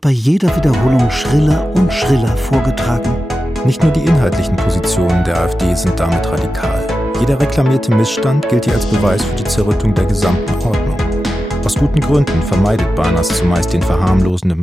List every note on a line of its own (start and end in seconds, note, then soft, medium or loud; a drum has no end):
0.48 0.66 E1 loud
0.48 0.71 G#3 loud
0.48 0.71 B3 medium
0.48 0.71 E4 medium
0.48 0.71 G#4 loud
0.48 0.58 E5 medium
0.48 kick loud
0.48 closed hi-hat medium
0.73 0.92 E1 medium
0.73 0.96 G#3 loud
0.73 0.96 B3 loud
0.73 0.96 E4 loud
0.73 0.96 F#4 loud
0.73 closed hi-hat medium
0.86 0.97 E5 medium
0.99 1.17 E1 medium
0.99 1.22 G#3 medium
0.99 1.22 B3 medium
0.99 1.22 E4 medium
0.99 1.22 G#4 medium
0.99 1.19 F#5 medium
0.99 closed hi-hat medium
1.25 1.52 E1 medium
1.25 1.48 G#3 medium
1.25 1.48 B3 medium
1.25 1.48 E4 medium
1.25 1.48 G#4 medium
1.25 1.35 F#5 medium
1.25 closed hi-hat medium
1.50 1.73 G#3 medium
1.50 1.73 B3 medium
1.50 1.73 E4 medium
1.50 1.73 G#4 medium
1.50 1.61 E5 medium
1.50 kick medium
1.50 closed hi-hat medium
1.76 1.94 E1 loud
1.76 1.99 G#3 medium
1.76 1.99 B3 medium
1.76 1.99 E4 medium
1.76 1.99 G#4 medium
1.76 closed hi-hat medium
1.89 1.99 E5 medium
2.02 2.20 E1 loud
2.02 2.25 G#3 loud
2.02 2.25 B3 medium
2.02 2.25 E4 loud
2.02 2.25 G#4 loud
2.02 2.38 F#5 medium
2.02 closed hi-hat medium
2.27 2.45 F#1 medium
2.27 2.50 G#3 medium
2.27 2.50 B3 medium
2.27 2.50 E4 medium
2.27 2.50 G#4 medium
2.27 kick medium
2.27 closed hi-hat medium
2.53 2.71 E1 loud
2.53 2.76 G#3 loud
2.53 2.76 B3 medium
2.53 2.76 E4 medium
2.53 2.76 G#4 loud
2.53 2.73 E5 medium
2.53 kick loud
2.53 closed hi-hat medium
2.79 2.97 E1 loud
2.79 3.01 G#3 loud
2.79 3.01 B3 loud
2.79 3.01 E4 loud
2.79 3.01 G#4 loud
2.79 3.15 E5 medium
2.79 closed hi-hat medium
3.04 3.22 E1 loud
3.04 3.27 G#3 medium
3.04 3.27 B3 medium
3.04 3.27 E4 medium
3.04 3.27 G#4 medium
3.04 closed hi-hat medium
3.30 3.57 E1 medium
3.30 3.53 G#3 medium
3.30 3.53 B3 medium
3.30 3.53 E4 medium
3.30 3.53 G#4 medium
3.30 3.40 F#5 medium
3.30 closed hi-hat medium
3.56 3.78 G#3 medium
3.56 3.78 B3 medium
3.56 3.78 E4 medium
3.56 3.78 G#4 medium
3.56 closed hi-hat medium
3.81 3.99 E1 medium
3.81 4.04 G#3 medium
3.81 4.04 B3 medium
3.81 4.04 E4 medium
3.81 4.04 B4 medium
3.81 3.91 E5 medium
3.81 closed hi-hat medium
4.07 4.25 E1 medium
4.07 4.30 G#3 loud
4.07 4.30 B3 medium
4.07 4.30 E4 loud
4.07 4.30 G#4 loud
4.07 closed hi-hat medium
4.32 4.50 G#1 medium
4.32 4.55 G#3 medium
4.32 4.55 B3 medium
4.32 4.55 E4 medium
4.32 4.55 G#4 loud
4.32 4.43 E5 medium
4.32 kick medium
4.32 closed hi-hat medium
4.58 4.76 A1 loud
4.58 4.81 A3 loud
4.58 4.81 C#4 medium
4.58 4.81 E4 medium
4.58 4.81 A4 loud
4.58 4.68 E5 medium
4.58 kick loud
4.58 closed hi-hat medium
4.84 5.02 A1 loud
4.84 5.07 A3 loud
4.84 5.07 C#4 loud
4.84 5.07 E4 loud
4.84 5.07 A4 loud
4.84 closed hi-hat medium
4.97 5.07 E5 medium
5.09 5.27 A1 loud
5.09 5.32 A3 medium
5.09 5.32 C#4 medium
5.09 5.32 E4 medium
5.09 5.32 A4 medium
5.09 5.30 F#5 medium
5.09 closed hi-hat medium
5.35 5.62 A1 loud
5.35 5.58 A3 medium
5.35 5.58 C#4 medium
5.35 5.58 E4 medium
5.35 5.58 A4 medium
5.35 5.45 F#5 medium
5.35 closed hi-hat medium
5.61 5.83 A3 medium
5.61 5.83 C#4 medium
5.61 5.83 E4 medium
5.61 5.84 A4 medium
5.61 5.71 E5 medium
5.61 kick medium
5.61 closed hi-hat medium
5.86 6.04 A1 medium
5.86 6.09 A3 medium
5.86 6.09 C#4 medium
5.86 6.09 E4 medium
5.86 6.09 A4 medium
5.86 closed hi-hat medium
5.99 6.09 E5 medium
6.12 6.30 A1 medium
6.12 6.35 A3 loud
6.12 6.35 C#4 loud
6.12 6.35 E4 medium
6.12 6.35 A4 loud
6.12 6.48 F#5 medium
6.12 closed hi-hat medium
6.37 6.56 G#1 medium
6.37 6.60 A3 medium
6.37 6.60 C#4 medium
6.37 6.60 E4 medium
6.37 6.60 A4 medium
6.37 kick medium
6.37 closed hi-hat medium
6.63 6.81 A1 loud
6.63 6.86 A3 loud
6.63 6.86 C#4 loud
6.63 6.86 E4 loud
6.63 6.86 A4 loud
6.63 6.84 E5 medium
6.63 kick loud
6.63 closed hi-hat medium
6.89 7.07 A1 loud
6.89 7.12 A3 loud
6.89 7.12 C#4 loud
6.89 7.12 E4 loud
6.89 7.12 A4 loud
6.89 7.25 B4 medium
6.89 closed hi-hat medium
7.15 7.33 A1 loud
7.15 7.37 A3 medium
7.15 7.37 C#4 medium
7.15 7.37 E4 medium
7.15 7.37 G#4 medium
7.15 closed hi-hat medium
7.40 7.58 A1 medium
7.40 7.63 A3 medium
7.40 7.63 C#4 medium
7.40 7.63 E4 medium
7.40 7.63 G#4 loud
7.40 7.50 C#5 medium
7.40 closed hi-hat medium
7.66 7.89 A3 medium
7.66 7.89 C#4 medium
7.66 7.89 E4 medium
7.66 7.89 A4 medium
7.91 8.14 A3 medium
7.91 8.14 C#4 medium
7.91 8.14 E4 medium
7.91 8.14 A4 medium
7.91 8.02 B4 medium
8.17 8.40 A3 loud
8.17 8.40 C#4 medium
8.17 8.40 E4 medium
8.17 8.40 A4 loud
8.43 8.65 A3 medium
8.43 8.65 C#4 medium
8.43 8.65 E4 medium
8.43 8.65 A4 medium
8.43 8.53 C#5 medium
8.68 8.86 E1 loud
8.68 8.91 G#3 loud
8.68 8.91 B3 medium
8.68 8.91 E4 loud
8.68 8.91 G#4 loud
8.68 kick loud
8.68 closed hi-hat medium
8.68 crash medium
8.94 9.12 E1 loud
8.94 9.17 G#3 loud
8.94 9.17 B3 loud
8.94 9.17 E4 loud
8.94 9.17 G#4 loud
8.94 closed hi-hat medium
9.07 closed hi-hat soft
9.20 9.38 E1 loud
9.20 9.42 G#3 medium
9.20 9.42 B3 medium
9.20 9.42 E4 medium
9.20 9.42 F#4 medium
9.20 snare loud
9.20 closed hi-hat medium
9.45 9.63 E1 loud
9.45 9.68 G#3 medium
9.45 9.68 B3 medium
9.45 9.68 E4 medium
9.45 9.68 G#4 medium
9.45 closed hi-hat medium
9.58 closed hi-hat soft
9.71 9.89 E1 loud
9.71 9.94 G#3 medium
9.71 9.94 B3 medium
9.71 9.94 E4 medium
9.71 9.94 G#4 loud
9.71 kick medium
9.71 closed hi-hat medium
9.97 10.15 E1 loud
9.97 10.19 G#3 medium
9.97 10.19 B3 medium
9.97 10.19 E4 medium
9.97 10.19 G#4 medium
9.97 kick loud
9.97 closed hi-hat medium
10.09 closed hi-hat soft
10.22 10.40 E1 loud
10.22 10.45 G#3 loud
10.22 10.45 B3 loud
10.22 10.45 E4 medium
10.22 10.45 G#4 loud
10.22 snare loud
10.22 closed hi-hat medium
10.48 10.66 F#1 medium
10.48 10.71 G#3 medium
10.48 10.71 B3 medium
10.48 10.71 E4 medium
10.48 10.71 G#4 medium
10.48 closed hi-hat medium
10.61 closed hi-hat soft
10.73 10.92 E1 loud
10.73 10.96 G#3 loud
10.73 10.96 B3 medium
10.73 10.96 E4 medium
10.73 10.96 G#4 loud
10.73 kick loud
10.73 closed hi-hat medium
10.99 11.17 E1 loud
10.99 11.22 G#3 loud
10.99 11.22 B3 loud
10.99 11.22 E4 loud
10.99 11.22 G#4 loud
10.99 kick medium
10.99 closed hi-hat medium
11.12 closed hi-hat soft
11.25 11.43 E1 medium
11.25 11.48 G#3 medium
11.25 11.48 B3 medium
11.25 11.48 E4 medium
11.25 11.48 G#4 medium
11.25 snare loud
11.25 closed hi-hat medium
11.50 11.68 E1 loud
11.50 11.73 G#3 medium
11.50 11.73 B3 medium
11.50 11.73 E4 medium
11.50 11.73 G#4 medium
11.50 closed hi-hat medium
11.63 closed hi-hat soft
11.76 11.94 E1 loud
11.76 11.99 G#3 medium
11.76 11.99 B3 medium
11.76 11.99 E4 medium
11.76 11.99 G#4 medium
11.76 kick medium
11.76 closed hi-hat medium
12.02 12.20 E1 medium
12.02 12.25 G#3 medium
12.02 12.24 B3 medium
12.02 12.25 E4 medium
12.02 12.25 G#4 loud
12.02 closed hi-hat medium
12.14 closed hi-hat soft
12.27 12.45 E1 loud
12.27 12.50 G#3 loud
12.27 12.50 B3 medium
12.27 12.50 E4 loud
12.27 12.50 G#4 loud
12.27 snare loud
12.27 closed hi-hat medium
12.53 12.71 G#1 medium
12.53 12.76 G#3 medium
12.53 12.76 B3 medium
12.53 12.76 E4 medium
12.53 12.76 G#4 loud
12.53 closed hi-hat medium
12.66 closed hi-hat soft
12.79 12.97 A1 loud
12.79 13.01 A3 loud
12.79 13.01 C#4 loud
12.79 13.01 E4 loud
12.79 13.01 A4 loud
12.79 kick loud
12.79 closed hi-hat medium
13.04 13.22 A1 loud
13.04 13.27 A3 loud
13.04 13.27 C#4 loud
13.04 13.27 E4 loud
13.04 13.27 B4 loud
13.04 closed hi-hat medium
13.17 closed hi-hat soft
13.30 13.48 A1 loud
13.30 13.53 A3 medium
13.30 13.53 C#4 medium
13.30 13.53 E4 medium
13.30 13.53 A4 medium
13.30 snare loud
13.30 closed hi-hat medium
13.56 13.74 A1 medium
13.56 13.78 A3 medium
13.56 13.78 C#4 medium
13.56 13.78 E4 medium
13.56 13.78 A4 medium
13.56 closed hi-hat medium
13.68 closed hi-hat soft
13.81 13.99 A1 loud
13.81 14.04 A3 medium
13.81 14.04 C#4 medium
13.81 14.04 E4 medium
13.81 14.04 A4 medium
13.81 kick medium
13.81 closed hi-hat medium
14.07 14.25 A1 medium
14.07 14.30 A3 medium
14.07 14.30 C#4 medium
14.07 14.30 E4 medium
14.07 14.30 A4 loud
14.07 kick loud
14.07 closed hi-hat medium
14.20 closed hi-hat soft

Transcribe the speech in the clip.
bei jeder Wiederholung schriller und schriller vorgetragen. Nicht nur die inhaltlichen Positionen der AfD sind damit radikal. Jeder reklamierte Missstand gilt ihr als Beweis für die Zerrüttung der gesamten Ordnung. Aus guten Gründen vermeidet Barners zumeist den verharmlosenden